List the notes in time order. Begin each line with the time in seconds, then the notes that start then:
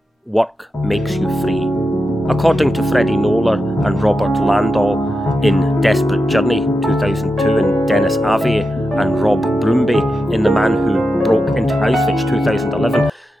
0.74 D2
0.92 A2
1.09 F#3
1.25 C#4
1.43 F#4
1.59 C#4
1.75 A2
1.92 F#3
2.08 A2
2.25 D2
2.43 F#3
2.60 A2
2.76 C#4
2.93 F#4
3.09 C#4
3.27 A2
3.44 F#3
3.60 A2
3.77 C#2
3.93 G#2
4.08 G#3
4.25 C#4
4.42 F4
4.58 C#4
4.75 G#2
4.92 G#3
5.07 G#2
5.26 C#2
5.42 C#3
5.59 A3
5.76 E4
5.93 F#4
6.12 E4
6.30 C#3
6.49 A3
6.67 C#3
6.84 D2 A4
7.03 A2
7.21 A3
7.38 C#4 C#5
7.56 F#4
7.63 B4
7.74 C#4
7.90 A2 C#5
8.08 A3
8.25 A2
8.41 D2 E5
8.59 A3
8.76 A2
8.91 C#4 D5
9.11 F#4
9.28 C#4
9.44 A2 A4
9.61 A3
9.79 A2
9.94 C#2 G#4
10.11 G#2
10.27 F3
10.45 C#4 A#4
10.62 F4
10.79 C#4
10.95 G#2 C5
11.14 F3
11.20 C#5
11.30 G#2
11.47 C#2
11.63 C#3
11.70 E5
11.79 A3
11.94 C#4 F#5
12.12 E4
12.28 C#4
12.45 C#3
12.62 A3
12.78 C#3
12.93 D2 D5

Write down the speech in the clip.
work makes you free. According to Freddie Knoller and Robert Landau, in Desperate Journey 2002 and Denis Avey and Rob Broomby in The Man Who Broke into Auschwitz 2011,